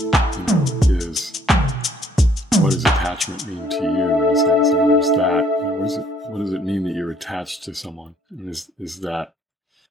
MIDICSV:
0, 0, Header, 1, 3, 480
1, 0, Start_track
1, 0, Tempo, 681818
1, 574, Time_signature, 4, 2, 24, 8
1, 6478, End_track
2, 0, Start_track
2, 0, Title_t, "Analog synth pad"
2, 0, Program_c, 0, 89
2, 0, Note_on_c, 0, 57, 74
2, 0, Note_on_c, 0, 64, 76
2, 0, Note_on_c, 0, 69, 91
2, 546, Note_off_c, 0, 64, 0
2, 547, Note_off_c, 0, 69, 0
2, 548, Note_off_c, 0, 57, 0
2, 2493, Note_on_c, 0, 69, 68
2, 2493, Note_on_c, 0, 76, 92
2, 2494, Note_on_c, 0, 62, 82
2, 4949, Note_off_c, 0, 62, 0
2, 4949, Note_off_c, 0, 69, 0
2, 4949, Note_off_c, 0, 76, 0
2, 6478, End_track
3, 0, Start_track
3, 0, Title_t, "Drums"
3, 95, Note_on_c, 9, 36, 102
3, 96, Note_on_c, 9, 39, 92
3, 101, Note_on_c, 9, 69, 39
3, 165, Note_off_c, 9, 36, 0
3, 166, Note_off_c, 9, 39, 0
3, 171, Note_off_c, 9, 69, 0
3, 228, Note_on_c, 9, 69, 22
3, 298, Note_off_c, 9, 69, 0
3, 335, Note_on_c, 9, 45, 76
3, 340, Note_on_c, 9, 69, 67
3, 406, Note_off_c, 9, 45, 0
3, 410, Note_off_c, 9, 69, 0
3, 467, Note_on_c, 9, 69, 31
3, 537, Note_off_c, 9, 69, 0
3, 575, Note_on_c, 9, 36, 92
3, 579, Note_on_c, 9, 69, 43
3, 646, Note_off_c, 9, 36, 0
3, 650, Note_off_c, 9, 69, 0
3, 707, Note_on_c, 9, 69, 21
3, 777, Note_off_c, 9, 69, 0
3, 819, Note_on_c, 9, 69, 71
3, 889, Note_off_c, 9, 69, 0
3, 945, Note_on_c, 9, 69, 30
3, 1015, Note_off_c, 9, 69, 0
3, 1052, Note_on_c, 9, 39, 94
3, 1052, Note_on_c, 9, 45, 73
3, 1055, Note_on_c, 9, 36, 101
3, 1057, Note_on_c, 9, 69, 39
3, 1123, Note_off_c, 9, 39, 0
3, 1123, Note_off_c, 9, 45, 0
3, 1126, Note_off_c, 9, 36, 0
3, 1128, Note_off_c, 9, 69, 0
3, 1186, Note_on_c, 9, 69, 20
3, 1256, Note_off_c, 9, 69, 0
3, 1299, Note_on_c, 9, 69, 73
3, 1369, Note_off_c, 9, 69, 0
3, 1425, Note_on_c, 9, 69, 30
3, 1495, Note_off_c, 9, 69, 0
3, 1536, Note_on_c, 9, 36, 93
3, 1538, Note_on_c, 9, 69, 40
3, 1606, Note_off_c, 9, 36, 0
3, 1608, Note_off_c, 9, 69, 0
3, 1665, Note_on_c, 9, 69, 20
3, 1736, Note_off_c, 9, 69, 0
3, 1774, Note_on_c, 9, 45, 77
3, 1778, Note_on_c, 9, 69, 71
3, 1844, Note_off_c, 9, 45, 0
3, 1849, Note_off_c, 9, 69, 0
3, 1906, Note_on_c, 9, 69, 31
3, 1976, Note_off_c, 9, 69, 0
3, 2015, Note_on_c, 9, 36, 101
3, 2015, Note_on_c, 9, 39, 96
3, 2020, Note_on_c, 9, 69, 40
3, 2085, Note_off_c, 9, 39, 0
3, 2086, Note_off_c, 9, 36, 0
3, 2090, Note_off_c, 9, 69, 0
3, 2147, Note_on_c, 9, 69, 21
3, 2218, Note_off_c, 9, 69, 0
3, 2260, Note_on_c, 9, 69, 72
3, 2330, Note_off_c, 9, 69, 0
3, 2386, Note_on_c, 9, 69, 31
3, 2457, Note_off_c, 9, 69, 0
3, 6478, End_track
0, 0, End_of_file